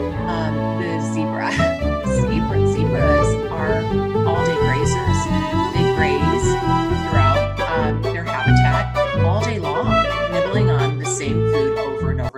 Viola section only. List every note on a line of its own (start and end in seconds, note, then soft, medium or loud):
0.00 0.13 G#4 soft
0.13 1.20 C#5 soft
1.58 1.66 E5 medium
1.81 2.04 D5 soft
2.05 2.16 C5 medium
2.18 2.29 B4 medium
2.29 2.37 A4 medium
2.52 2.75 G4 medium
2.76 2.87 A4 medium
2.87 2.99 B4 medium
2.99 3.22 D5 medium
3.23 3.46 A4 medium
3.45 3.57 G4 soft
3.58 3.63 B4 medium
3.68 3.76 A4 medium
3.92 4.14 G4 medium
4.14 4.26 A4 medium
4.26 4.38 G4 medium
4.36 4.60 B4 medium
4.59 4.83 A4 medium
4.83 4.95 G4 medium
4.95 5.07 F#4 medium
5.07 5.30 E4 medium
5.29 5.52 D#4 medium
5.52 5.64 E4 medium
5.64 5.69 F#4 medium
5.74 5.97 G4 medium
5.97 6.20 F#4 medium
6.19 6.32 E4 medium
6.33 6.44 G4 medium
6.43 6.66 F#4 medium
6.66 6.89 E4 medium
6.89 7.01 F#4 medium
7.01 7.12 E4 medium
7.11 7.35 E5 medium
7.34 7.42 D5 medium
7.58 7.63 C#5 medium
7.70 7.80 B4 medium
7.81 7.89 A4 medium
8.03 8.11 G4 medium
8.27 8.31 E5 medium
8.38 8.49 G5 medium
8.48 8.71 F#5 medium
8.72 8.80 E5 medium
8.95 9.06 D5 medium
9.06 9.17 C#5 medium
9.18 9.26 B4 medium
9.41 9.49 A4 medium
9.63 9.74 G4 medium
9.74 9.79 B4 medium
9.85 10.08 E5 medium
10.09 10.32 D5 medium
10.33 10.44 C#5 medium
10.45 10.56 B4 medium
10.56 10.79 A4 medium
10.79 10.87 G4 medium
11.04 11.16 F#4 soft
11.16 11.21 G4 soft
11.28 12.00 A4 medium